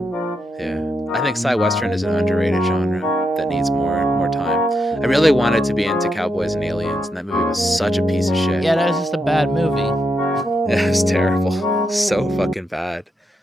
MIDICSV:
0, 0, Header, 1, 4, 480
1, 0, Start_track
1, 0, Key_signature, 6, "major"
1, 0, Tempo, 479616
1, 594, Time_signature, 3, 2, 24, 8
1, 12542, End_track
2, 0, Start_track
2, 0, Title_t, "Accordion"
2, 0, Program_c, 0, 21
2, 121, Note_on_c, 0, 53, 59
2, 123, Note_on_c, 0, 58, 61
2, 129, Note_on_c, 0, 62, 64
2, 335, Note_off_c, 0, 53, 0
2, 336, Note_off_c, 0, 58, 0
2, 339, Note_off_c, 0, 62, 0
2, 1076, Note_on_c, 0, 54, 59
2, 1076, Note_on_c, 0, 58, 44
2, 1088, Note_on_c, 0, 63, 67
2, 1296, Note_off_c, 0, 54, 0
2, 1296, Note_off_c, 0, 58, 0
2, 1302, Note_off_c, 0, 63, 0
2, 1567, Note_on_c, 0, 54, 73
2, 1569, Note_on_c, 0, 63, 76
2, 1571, Note_on_c, 0, 58, 61
2, 1788, Note_off_c, 0, 54, 0
2, 1789, Note_off_c, 0, 63, 0
2, 1790, Note_off_c, 0, 58, 0
2, 2522, Note_on_c, 0, 54, 52
2, 2525, Note_on_c, 0, 58, 48
2, 2525, Note_on_c, 0, 61, 55
2, 2748, Note_off_c, 0, 54, 0
2, 2749, Note_off_c, 0, 58, 0
2, 2749, Note_off_c, 0, 61, 0
2, 3014, Note_on_c, 0, 54, 68
2, 3021, Note_on_c, 0, 58, 62
2, 3021, Note_on_c, 0, 61, 77
2, 3232, Note_off_c, 0, 54, 0
2, 3235, Note_off_c, 0, 58, 0
2, 3235, Note_off_c, 0, 61, 0
2, 3959, Note_on_c, 0, 54, 47
2, 3963, Note_on_c, 0, 58, 46
2, 3965, Note_on_c, 0, 61, 56
2, 4181, Note_off_c, 0, 54, 0
2, 4183, Note_off_c, 0, 58, 0
2, 4184, Note_off_c, 0, 61, 0
2, 4437, Note_on_c, 0, 54, 64
2, 4443, Note_on_c, 0, 58, 59
2, 4451, Note_on_c, 0, 61, 78
2, 4658, Note_off_c, 0, 54, 0
2, 4661, Note_off_c, 0, 58, 0
2, 4665, Note_off_c, 0, 61, 0
2, 5394, Note_on_c, 0, 53, 57
2, 5400, Note_on_c, 0, 56, 42
2, 5401, Note_on_c, 0, 61, 63
2, 5611, Note_off_c, 0, 53, 0
2, 5614, Note_off_c, 0, 56, 0
2, 5614, Note_off_c, 0, 61, 0
2, 5858, Note_on_c, 0, 53, 68
2, 5866, Note_on_c, 0, 56, 65
2, 5867, Note_on_c, 0, 61, 83
2, 6081, Note_off_c, 0, 53, 0
2, 6085, Note_off_c, 0, 56, 0
2, 6086, Note_off_c, 0, 61, 0
2, 6826, Note_on_c, 0, 53, 60
2, 6833, Note_on_c, 0, 56, 53
2, 6839, Note_on_c, 0, 61, 58
2, 7046, Note_off_c, 0, 53, 0
2, 7049, Note_off_c, 0, 56, 0
2, 7053, Note_off_c, 0, 61, 0
2, 7307, Note_on_c, 0, 53, 74
2, 7311, Note_on_c, 0, 56, 68
2, 7315, Note_on_c, 0, 61, 86
2, 7529, Note_off_c, 0, 53, 0
2, 7530, Note_off_c, 0, 56, 0
2, 7533, Note_off_c, 0, 61, 0
2, 8275, Note_on_c, 0, 54, 51
2, 8279, Note_on_c, 0, 58, 51
2, 8287, Note_on_c, 0, 61, 51
2, 8497, Note_off_c, 0, 54, 0
2, 8499, Note_off_c, 0, 58, 0
2, 8504, Note_off_c, 0, 61, 0
2, 8757, Note_on_c, 0, 54, 61
2, 8757, Note_on_c, 0, 58, 59
2, 8760, Note_on_c, 0, 61, 74
2, 8979, Note_off_c, 0, 54, 0
2, 8979, Note_off_c, 0, 58, 0
2, 8981, Note_off_c, 0, 61, 0
2, 9715, Note_on_c, 0, 54, 54
2, 9720, Note_on_c, 0, 58, 51
2, 9726, Note_on_c, 0, 61, 62
2, 9937, Note_off_c, 0, 54, 0
2, 9940, Note_off_c, 0, 58, 0
2, 9943, Note_off_c, 0, 61, 0
2, 10183, Note_on_c, 0, 58, 70
2, 10185, Note_on_c, 0, 54, 74
2, 10192, Note_on_c, 0, 61, 85
2, 10410, Note_off_c, 0, 58, 0
2, 10411, Note_off_c, 0, 54, 0
2, 10415, Note_off_c, 0, 61, 0
2, 11150, Note_on_c, 0, 54, 49
2, 11158, Note_on_c, 0, 58, 51
2, 11163, Note_on_c, 0, 61, 68
2, 11369, Note_off_c, 0, 54, 0
2, 11373, Note_off_c, 0, 58, 0
2, 11376, Note_off_c, 0, 61, 0
2, 11626, Note_on_c, 0, 54, 70
2, 11630, Note_on_c, 0, 58, 61
2, 11631, Note_on_c, 0, 61, 70
2, 11845, Note_off_c, 0, 54, 0
2, 11848, Note_off_c, 0, 58, 0
2, 11848, Note_off_c, 0, 61, 0
2, 12542, End_track
3, 0, Start_track
3, 0, Title_t, "Euphonium"
3, 0, Program_c, 1, 58
3, 0, Note_on_c, 1, 54, 80
3, 121, Note_on_c, 1, 53, 76
3, 136, Note_off_c, 1, 54, 0
3, 354, Note_off_c, 1, 53, 0
3, 360, Note_on_c, 1, 51, 70
3, 1527, Note_off_c, 1, 51, 0
3, 1802, Note_on_c, 1, 58, 77
3, 1913, Note_off_c, 1, 58, 0
3, 2041, Note_on_c, 1, 56, 102
3, 2519, Note_on_c, 1, 54, 84
3, 2534, Note_off_c, 1, 56, 0
3, 3009, Note_off_c, 1, 54, 0
3, 3013, Note_on_c, 1, 51, 98
3, 3500, Note_on_c, 1, 49, 106
3, 3515, Note_off_c, 1, 51, 0
3, 4451, Note_off_c, 1, 49, 0
3, 4463, Note_on_c, 1, 58, 94
3, 4959, Note_on_c, 1, 56, 100
3, 4974, Note_off_c, 1, 58, 0
3, 5416, Note_off_c, 1, 56, 0
3, 5426, Note_on_c, 1, 56, 77
3, 5855, Note_off_c, 1, 56, 0
3, 5906, Note_on_c, 1, 53, 83
3, 6113, Note_off_c, 1, 53, 0
3, 6156, Note_on_c, 1, 56, 84
3, 7264, Note_off_c, 1, 56, 0
3, 7551, Note_on_c, 1, 58, 82
3, 7777, Note_off_c, 1, 58, 0
3, 7798, Note_on_c, 1, 56, 87
3, 8288, Note_on_c, 1, 54, 78
3, 8303, Note_off_c, 1, 56, 0
3, 8771, Note_on_c, 1, 51, 91
3, 8786, Note_off_c, 1, 54, 0
3, 9232, Note_on_c, 1, 49, 93
3, 9247, Note_off_c, 1, 51, 0
3, 10437, Note_off_c, 1, 49, 0
3, 10446, Note_on_c, 1, 58, 97
3, 10675, Note_on_c, 1, 56, 107
3, 10690, Note_off_c, 1, 58, 0
3, 11163, Note_on_c, 1, 54, 86
3, 11178, Note_off_c, 1, 56, 0
3, 11622, Note_on_c, 1, 56, 93
3, 11637, Note_off_c, 1, 54, 0
3, 11868, Note_off_c, 1, 56, 0
3, 11878, Note_on_c, 1, 56, 86
3, 12090, Note_on_c, 1, 54, 84
3, 12105, Note_off_c, 1, 56, 0
3, 12542, Note_off_c, 1, 54, 0
3, 12542, End_track
4, 0, Start_track
4, 0, Title_t, "Tuba"
4, 0, Program_c, 2, 58
4, 608, Note_on_c, 2, 39, 71
4, 1076, Note_off_c, 2, 39, 0
4, 1320, Note_on_c, 2, 46, 61
4, 1541, Note_off_c, 2, 46, 0
4, 1559, Note_on_c, 2, 44, 71
4, 1784, Note_off_c, 2, 44, 0
4, 1810, Note_on_c, 2, 42, 73
4, 2029, Note_off_c, 2, 42, 0
4, 2055, Note_on_c, 2, 42, 84
4, 2992, Note_off_c, 2, 42, 0
4, 3499, Note_on_c, 2, 37, 72
4, 4426, Note_off_c, 2, 37, 0
4, 4925, Note_on_c, 2, 37, 85
4, 5853, Note_off_c, 2, 37, 0
4, 6362, Note_on_c, 2, 32, 70
4, 6983, Note_off_c, 2, 32, 0
4, 7326, Note_on_c, 2, 39, 78
4, 7539, Note_off_c, 2, 39, 0
4, 7564, Note_on_c, 2, 41, 71
4, 7777, Note_off_c, 2, 41, 0
4, 7791, Note_on_c, 2, 42, 85
4, 8736, Note_off_c, 2, 42, 0
4, 9243, Note_on_c, 2, 37, 77
4, 10177, Note_off_c, 2, 37, 0
4, 10674, Note_on_c, 2, 42, 91
4, 11605, Note_off_c, 2, 42, 0
4, 12117, Note_on_c, 2, 37, 81
4, 12542, Note_off_c, 2, 37, 0
4, 12542, End_track
0, 0, End_of_file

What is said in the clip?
Yeah. I think sci western is an underrated genre that needs more more time. I really wanted to be into cowboys and aliens, and that movie was such a piece of shit. Yeah, that was just a bad movie. It was terrible. So fucking bad.